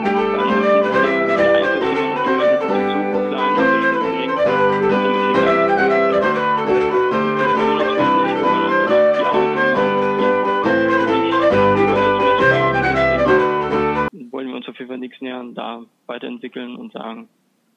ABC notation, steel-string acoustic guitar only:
X:1
M:2/4
L:1/8
Q:"Swing" 1/4=136
K:G
V:1 name="Steel-string acoustic guitar"
[G,A,DG]2 [G,A,DG]2 | [C,E,G,EG]2 [E,G,EG] [G,EG] | [D,CFA]2 [D,CFA]2 | [G,B,DA]2 [G,B,DA]2 |
[A,,E,CEA]2 [E,CEA]2 | [G,,D,G,B,DG]2 [G,B,DG]2 | [C,E,G,CG]2 [E,G,CG]2 | [D,A,DF]2 [D,A,DF] [A,DF] |
[D,A,DG]2 [D,A,DG] [A,DG] | [C,E,G,DE]2 [E,G,DE]2 | [D,A,DF]2 [D,A,DF]2 | [G,,D,G,B,DG]2 [G,B,DG] [G,B,DG] |
[A,,E,CEA]2 [E,CEA]2 | [G,,D,G,B,DG]2 [G,B,DG] [G,B,DG] | [C,E,G,CG]2 [E,G,CG]2 | [D,A,DF]2 [D,A,DF]2 |]